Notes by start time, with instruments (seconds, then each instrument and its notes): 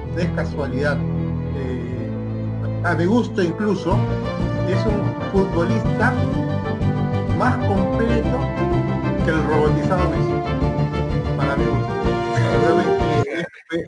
0.05 double bass section E1, cello section E2, viola section G#3, violin section B3 B4
0.21 viola section E3, violin section E4 G#4
0.38 viola section G#3, violin section B3 B4
0.54 viola section E3, violin section E4 G#4
0.69 viola section G#3, violin section B3 B4
0.86 viola section E3, violin section E4 G#4
1.01 viola section G#3, violin section B3 B4
1.16 viola section E3, violin section E4 G#4
1.33 viola section G#3, violin section B3 B4
1.49 viola section E3, violin section E4 G#4
1.65 viola section G#3, violin section B3 B4
1.81 viola section E3, violin section E4 G#4
1.96 double bass section A1, cello section A2, viola section A3, violin section C4 C5
2.13 viola section E3, violin section B3 B4
2.30 viola section A3, violin section C4 C5
2.45 viola section E3, violin section B3 B4
2.63 viola section A3, violin section C4 C5
2.79 viola section E3, violin section B3 B4
2.95 viola section A3, violin section C4 C5
3.11 viola section E3, violin section B3 B4
3.27 viola section A3, violin section C4 C5
3.42 viola section E3, cor anglais A3, french horn section A3, violin section B3 B4, clarinet A4, flute A4
3.58 viola section A3, violin section C4 C5
3.75 viola section E3, french horn section B3, cor anglais B3, violin section B3 B4, flute B4, clarinet B4
3.91 tuba A#1, double bass section A#1, cello section A#2, french horn section A#3, cor anglais A#3, viola section A#4 D5, flute A#4, clarinet A#4, violin section D5, concert bass drum, snare, crash
3.95 violin section D5
4.07 double bass section A#1, tuba A#1, cello section A#2, viola section A#4 D5, violin section D5
4.23 tuba A#1, double bass section A#1, cello section A#2, trombone section F3 A#3, cor anglais C4, french horn section C4, viola section A#4 D5, flute C5, clarinet C5, trumpet D5, violin section D5, snare
4.39 double bass section A#1, tuba A#1, cello section A#2, cor anglais D4, french horn section D4, viola section A#4 D5, flute D5, clarinet D5, violin section D5, concert bass drum, snare
4.55 double bass section A#1, tuba A#1, cello section A#2, viola section A#4 D5, violin section D5
4.71 double bass section A#1, tuba A#1, cello section A#2, trombone section F3 A#3, cor anglais E4, french horn section E4, viola section A#4 D5, trumpet D5, violin section D5, flute E5, clarinet E5, snare
4.87 double bass section A#1, tuba A#1, cello section A#2, cor anglais D4, french horn section D4, violin section A#4 D5, viola section A#4 D5, clarinet D5, flute D5, concert bass drum, snare
5.03 double bass section A#1, tuba A#1, cello section A#2, viola section A#4 D5, violin section D5
5.20 double bass section A#1, tuba A#1, cello section A#2, trombone section F3 A#3, cor anglais C4, french horn section C4, viola section A#4 D5, clarinet C5, flute C5, trumpet D5, violin section D5
5.35 double bass section A#1, tuba A#1, cello section A#2, cor anglais A#3, french horn section A#3, clarinet A#4, flute A#4, viola section A#4 D5, violin section D5, concert bass drum, snare
5.52 double bass section A#1, tuba A#1, cello section A#2, viola section A#4 D5, violin section D5
5.67 double bass section A#1, tuba A#1, cello section A#2, trombone section F3 A#3, cor anglais A3, french horn section A3, clarinet A4, flute A4, viola section A#4 D5, trumpet D5, violin section D5, snare
5.83 double bass section G1, tuba G1, cello section G2, french horn section B3, cor anglais B3, clarinet B4, violin section B4 G5, flute B4, viola section D5, concert bass drum, snare
5.99 double bass section G1, tuba G1, cello section G2, viola section D5, violin section G5
6.15 double bass section G1, tuba G1, cello section G2, trombone section D3 G3, french horn section C4, cor anglais C4, clarinet C5, flute C5, viola section D5, trumpet D5, violin section G5
6.30 double bass section G1, tuba G1, cello section G2, french horn section D4, cor anglais D4, violin section B4 G5, viola section D5, clarinet D5, flute D5, concert bass drum, snare
6.47 double bass section G1, tuba G1, cello section G2, viola section D5, violin section G5
6.63 double bass section G1, tuba G1, cello section G2, trombone section D3 G3, french horn section A3, cor anglais A3, clarinet A4, flute A4, viola section D5, trumpet D5, violin section G5
6.79 double bass section G1, tuba G1, cello section G2, french horn section B3, cor anglais B3, violin section G4 G5, clarinet B4, flute B4, viola section D5, concert bass drum, snare
6.96 double bass section G1, tuba G1, cello section G2, viola section D5, violin section G5
7.12 double bass section G1, tuba G1, cello section G2, trombone section D3 G3, trumpet D5, viola section D5, violin section G5, snare
7.28 double bass section G1, tuba G1, cello section G2, french horn section B3, cor anglais B3, clarinet B4, flute B4, viola section D5, violin section G5, concert bass drum, snare
7.44 double bass section G1, tuba G1, cello section G2, viola section D5, violin section G5
7.60 double bass section G1, tuba G1, cello section G2, trombone section D3 G3, cor anglais D4, french horn section D4, flute D5, viola section D5, clarinet D5, trumpet D5, violin section G5
7.75 double bass section C2, tuba C2, cello section C3, cor anglais C4, french horn section C4, violin section A4 G5, flute C5, viola section C5 E5, clarinet C5, concert bass drum, snare
7.91 double bass section C2, tuba C2, cello section C3, viola section C5 E5, violin section G5
8.06 double bass section C2, tuba C2, cello section C3, trombone section E3 G3, cor anglais D4, french horn section D4, viola section C5 E5, trumpet C5, flute D5, clarinet D5, violin section G5, snare
8.23 double bass section C2, tuba C2, cello section C3, french horn section E4, cor anglais E4, viola section C5 E5, flute E5, clarinet E5, violin section G5, concert bass drum, snare
8.40 double bass section C2, tuba C2, cello section C3, viola section C5 E5, violin section G5
8.55 double bass section C2, tuba C2, cello section C3, trombone section E3 G3, cor anglais F4, french horn section F4, trumpet C5, viola section C5 E5, flute F5, clarinet F5, violin section G5, snare
8.71 tuba C2, double bass section C2, cello section C3, cor anglais E4, viola section C5 E5, flute E5, clarinet E5, violin section G5, concert bass drum, snare
8.75 french horn section E4
8.87 double bass section C2, tuba C2, cello section C3, viola section C5 E5, violin section G5
9.02 double bass section C2, tuba C2, cello section C3, trombone section E3 G3, cor anglais D4, french horn section D4, trumpet C5, viola section C5 E5, flute D5, clarinet D5, violin section G5
9.18 double bass section C2, tuba C2, cello section C3, cor anglais C4, violin section G4 G5, viola section C5 E5, clarinet C5, flute C5, concert bass drum, snare
9.22 french horn section C4
9.35 double bass section C2, tuba C2, cello section C3, viola section C5 E5, violin section G5
9.50 double bass section C2, tuba C2, cello section C3, trombone section E3 G3, cor anglais B3, french horn section B3, clarinet B4, flute B4, trumpet C5, viola section C5 E5, violin section G5, snare
9.66 double bass section D2, tuba D2, cello section D3, cor anglais D4, french horn section D4, violin section F4 F5, viola section A4 D5, clarinet D5, flute D5, concert bass drum, snare
9.82 double bass section D2, tuba D2, cello section D3, viola section A4 D5, violin section F5
9.98 double bass section D2, tuba D2, trombone section D3 F3, cello section D3, cor anglais E4, french horn section E4, trumpet A4, viola section A4 D5, clarinet E5, flute E5, violin section F5
10.13 tuba D2, double bass section D2, cello section D3, cor anglais F4, french horn section F4, viola section A4 D5, violin section F5, clarinet F5, flute F5, concert bass drum, snare
10.29 double bass section D2, tuba D2, cello section D3, viola section A4 D5, violin section F5
10.44 double bass section D2, tuba D2, trombone section D3 F3, cello section D3, cor anglais C4, french horn section C4, trumpet A4, viola section A4 D5, clarinet C5, flute C5, violin section F5
10.61 tuba D2, double bass section D2, cello section D3, cor anglais D4, french horn section D4, violin section A4 F5, viola section A4 D5, clarinet D5, flute D5, concert bass drum, snare
10.77 double bass section D2, tuba D2, cello section D3, viola section A4 D5, violin section F5
10.92 tuba D2, double bass section D2, cello section D3, trombone section D3 F3, trumpet A4, viola section A4 D5, violin section F5, snare
11.09 double bass section D2, tuba D2, cello section D3, viola section A4 D5, violin section B4 F5, concert bass drum, snare
11.25 double bass section D2, tuba D2, cello section D3, viola section A4 D5, violin section F5
11.40 double bass section D2, tuba D2, cello section D3, trombone section D3 F3, french horn section E4, cor anglais E4, trumpet A4, viola section A4 D5, clarinet E5, flute E5, violin section F5
11.56 double bass section A#1, tuba A#1, cello section A#2, trombone section D3 A#3, french horn section F4, cor anglais F4, violin section A#4 F5, trumpet A#4, viola section A#4 D5, clarinet F5, flute F5, concert bass drum, snare, crash
11.72 double bass section A#1, tuba A#1, cello section A#2, viola section F4 A#4
11.88 double bass section A#1, tuba A#1, cello section A#2, french horn section G4, cor anglais G4, viola section A#4, clarinet G5, flute G5, snare
12.02 double bass section A#1, tuba A#1, cello section A#2, french horn section F4, cor anglais F4, viola section A#4 D5, violin section D5, clarinet F5, flute F5, concert bass drum, snare
12.35 double bass section A#1, tuba A#1, cello section A#2, french horn section E4, cor anglais E4, viola section A#4, clarinet E5, flute E5, snare
12.50 double bass section A#1, tuba A#1, cello section A#2, french horn section F4, cor anglais F4, viola section A#4 D5, clarinet F5, flute F5, concert bass drum, snare
12.82 french horn section G4, cor anglais G4, clarinet G5, flute G5
12.99 double bass section A#1, tuba A#1, cello section A#2, french horn section F4, cor anglais F4, viola section A#4 D5, violin section A#4, flute F5, clarinet F5, concert bass drum, snare
13.15 double bass section A#1, tuba A#1, cello section A#2, viola section F4 A#4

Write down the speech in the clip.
No es casualidad. Eh, a mi gusto incluso, es un futbolista más completo que el robotizado Messi, para mi gusto. Seguramente es